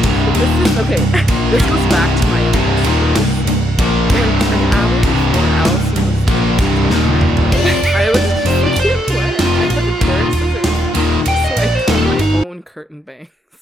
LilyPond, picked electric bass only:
\new Staff \with { instrumentName = "Picked electric bass" } { \clef bass \time 4/4 \key f \major \tempo 4 = 96 c,,8 ees,,8 c,,8 c,,8 bes,,8 c,,4 bes,,8 | c,,8 ees,,8 c,,8 c,,8 bes,,8 c,,4 bes,,8 | c,,8 ees,,8 c,,8 c,,8 bes,,8 c,,8 ees,,4 | f,,8 f,,8 f,,8 f,,8 f,,8 c,8 f,,8 bes,,8 |
ees,,8 ees,,8 ees,,8 ees,,8 ees,,8 bes,,8 ees,,8 g,,8 | }